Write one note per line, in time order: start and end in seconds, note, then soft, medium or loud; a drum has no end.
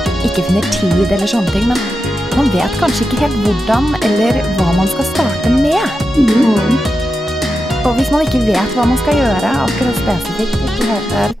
0.05 0.27 F2 loud
0.05 4.55 G#3 medium
0.05 2.28 C#4 medium
0.05 2.30 C#4 medium
0.05 2.28 F4 medium
0.05 2.30 F4 medium
0.05 2.29 G#4 medium
0.05 0.59 C#5 loud
0.05 2.29 C#5 medium
0.05 kick loud
0.05 closed hi-hat medium
0.20 closed hi-hat soft
0.34 closed hi-hat medium
0.48 0.59 F2 loud
0.48 closed hi-hat medium
0.62 0.84 G#2 loud
0.62 1.19 D#5 loud
0.62 snare loud
0.62 closed hi-hat medium
0.62 tambourine medium
0.77 closed hi-hat medium
0.90 1.12 F2 medium
0.90 1.03 C#4 medium
0.90 1.03 F4 medium
0.90 1.03 G#4 medium
0.90 kick loud
0.90 closed hi-hat medium
1.05 closed hi-hat medium
1.19 1.48 C#5 loud
1.19 closed hi-hat medium
1.33 closed hi-hat medium
1.47 1.69 D#2 medium
1.47 2.28 A#4 medium
1.47 kick medium
1.47 closed hi-hat medium
1.62 closed hi-hat medium
1.75 1.88 C#4 medium
1.75 1.88 F4 medium
1.75 1.87 G#4 medium
1.75 snare loud
1.75 closed hi-hat medium
1.75 tambourine medium
1.90 closed hi-hat medium
2.03 2.25 G1 medium
2.03 2.28 C#4 medium
2.03 2.28 F4 medium
2.03 2.28 G#4 loud
2.03 closed hi-hat medium
2.17 closed hi-hat medium
2.31 2.53 G#1 loud
2.31 3.13 G#2 medium
2.31 3.98 B3 medium
2.31 4.56 B3 medium
2.31 3.98 D#4 medium
2.31 4.56 D#4 medium
2.31 3.99 G#4 medium
2.31 2.60 A#4 loud
2.31 3.99 B4 medium
2.31 kick loud
2.31 closed hi-hat loud
2.46 closed hi-hat soft
2.60 3.53 G#4 loud
2.60 closed hi-hat medium
2.74 2.85 G#1 loud
2.74 closed hi-hat medium
2.88 3.10 G#1 loud
2.88 snare loud
2.88 closed hi-hat medium
2.88 tambourine medium
3.03 closed hi-hat medium
3.17 3.39 G#1 medium
3.17 3.29 B3 medium
3.17 3.29 D#4 medium
3.17 3.29 G#4 medium
3.17 kick medium
3.17 closed hi-hat medium
3.31 closed hi-hat medium
3.45 kick medium
3.45 closed hi-hat medium
3.53 3.98 F#4 loud
3.59 closed hi-hat medium
3.74 3.95 F#1 medium
3.74 kick loud
3.74 closed hi-hat medium
3.88 closed hi-hat medium
4.01 4.58 B3 soft
4.01 4.14 B3 medium
4.01 4.14 D#4 medium
4.01 4.57 D#4 soft
4.01 4.14 G#4 medium
4.01 4.59 G#4 soft
4.01 4.59 B4 medium
4.01 4.55 D#5 medium
4.01 snare loud
4.01 closed hi-hat medium
4.01 tambourine medium
4.16 closed hi-hat medium
4.30 4.52 D2 medium
4.30 4.54 B3 loud
4.30 4.54 D#4 medium
4.30 4.54 G#4 loud
4.30 kick loud
4.30 closed hi-hat medium
4.44 closed hi-hat medium
4.58 4.80 D#2 loud
4.58 9.07 D#3 medium
4.58 5.40 D#3 medium
4.58 6.55 A#3 medium
4.58 6.52 C#4 medium
4.58 6.55 C#4 medium
4.58 6.53 D#4 medium
4.58 9.07 F#4 medium
4.58 6.53 F#4 medium
4.58 6.54 A#4 medium
4.58 5.15 C#5 loud
4.58 kick loud
4.58 closed hi-hat medium
4.73 closed hi-hat soft
4.87 closed hi-hat medium
5.01 5.12 D#2 medium
5.01 closed hi-hat medium
5.15 5.37 F#2 medium
5.15 5.72 D#5 medium
5.15 snare loud
5.15 closed hi-hat medium
5.15 tambourine medium
5.29 closed hi-hat medium
5.44 5.65 D#2 medium
5.44 5.56 D#4 medium
5.44 5.56 F#4 medium
5.44 5.56 A#4 loud
5.44 kick medium
5.44 closed hi-hat medium
5.58 closed hi-hat medium
5.72 6.85 C#5 loud
5.72 closed hi-hat medium
5.86 closed hi-hat medium
6.00 6.22 C#2 medium
6.00 kick loud
6.00 closed hi-hat medium
6.14 closed hi-hat medium
6.28 6.41 D#4 medium
6.28 6.41 F#4 medium
6.28 6.41 A#4 medium
6.28 snare loud
6.28 closed hi-hat medium
6.28 tambourine medium
6.42 closed hi-hat medium
6.55 6.78 D#2 medium
6.55 7.38 D#3 medium
6.55 8.78 B3 medium
6.55 8.79 D#4 medium
6.55 6.81 D#4 loud
6.55 9.09 D#4 medium
6.55 6.81 F#4 medium
6.55 8.79 F#4 medium
6.55 9.09 B4 medium
6.55 6.81 B4 loud
6.55 8.80 B4 medium
6.55 closed hi-hat medium
6.71 closed hi-hat soft
6.85 7.06 D#2 loud
6.85 7.27 D#5 loud
6.85 kick loud
6.85 closed hi-hat medium
7.00 closed hi-hat soft
7.13 closed hi-hat medium
7.28 7.38 D#2 medium
7.28 7.67 D#5 loud
7.28 closed hi-hat medium
7.42 7.63 D#2 loud
7.42 snare loud
7.42 closed hi-hat medium
7.42 tambourine medium
7.56 closed hi-hat medium
7.70 7.92 C#2 medium
7.70 7.82 D#4 medium
7.70 7.82 F#4 medium
7.70 7.82 B4 medium
7.70 7.96 F5 loud
7.70 kick medium
7.70 closed hi-hat medium
7.84 closed hi-hat medium
7.98 8.57 D#5 loud
7.98 kick medium
7.98 closed hi-hat medium
8.13 closed hi-hat medium
8.27 8.48 B1 medium
8.27 kick loud
8.27 closed hi-hat medium
8.41 closed hi-hat medium
8.54 8.67 D#4 medium
8.54 8.67 F#4 medium
8.54 9.08 G#4 medium
8.54 8.67 B4 medium
8.54 snare loud
8.54 closed hi-hat medium
8.54 tambourine medium
8.69 closed hi-hat medium
8.83 9.04 E2 medium
8.83 9.07 D#4 loud
8.83 9.07 F#4 loud
8.83 9.07 B4 loud
8.83 kick loud
8.83 closed hi-hat medium
8.97 closed hi-hat medium
9.11 9.33 F1 loud
9.11 11.31 G#3 medium
9.11 11.31 C#4 medium
9.11 11.31 F4 medium
9.11 11.31 G#4 medium
9.11 10.22 A#4 loud
9.11 kick loud
9.11 closed hi-hat medium
9.26 closed hi-hat soft
9.39 closed hi-hat medium
9.54 9.65 F1 medium
9.54 closed hi-hat medium
9.68 9.89 A#1 loud
9.68 snare loud
9.68 closed hi-hat medium
9.68 tambourine medium
9.82 closed hi-hat medium
9.96 10.18 G#1 medium
9.96 10.08 C#4 medium
9.96 10.08 F4 medium
9.96 10.08 G#4 loud
9.96 kick loud
9.96 closed hi-hat medium
10.10 closed hi-hat medium
10.25 10.67 G#4 loud
10.25 closed hi-hat medium
10.39 closed hi-hat medium
10.53 10.74 F1 medium
10.53 kick loud
10.53 closed hi-hat medium
10.67 11.31 G#4 medium
10.67 closed hi-hat medium
10.81 10.93 C#4 medium
10.81 10.93 F4 medium
10.81 10.93 G#4 medium
10.81 snare loud
10.81 closed hi-hat medium
10.81 tambourine medium
10.96 closed hi-hat medium
11.10 11.31 G1 medium
11.10 11.31 C#4 medium
11.10 11.31 F4 medium
11.10 11.31 G#4 loud
11.10 closed hi-hat medium
11.23 closed hi-hat medium